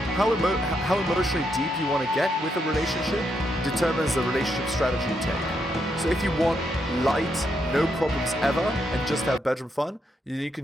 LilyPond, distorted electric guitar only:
\new Staff \with { instrumentName = "Distorted electric guitar" } { \clef bass \time 4/4 \key b \mixolydian \tempo 4 = 179 <b, fis b>8 <b, fis b>8 <b, fis b>8 <b, fis b>8 <b, fis b>8 <b, fis b>8 <b, fis b>8 <b, fis b>8 | <fis, cis fis>8 <fis, cis fis>8 <fis, cis fis>8 <fis, cis fis>8 <fis, cis fis>8 <fis, cis fis>8 <fis, cis fis>8 <fis, cis fis>8 | <b, fis b>1 | <b, fis b>2.~ <b, fis b>8 <e, b, e>8~ |
<e, b, e>2.~ <e, b, e>8 <e, b, e>8~ | <e, b, e>2.~ <e, b, e>8 r8 | <b, fis b>1 | }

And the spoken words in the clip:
How emo- how emotionally deep you want to get with a relationship determines the relationship strategy you take. So if you want light, no problems ever, and just have bedroom fun, you can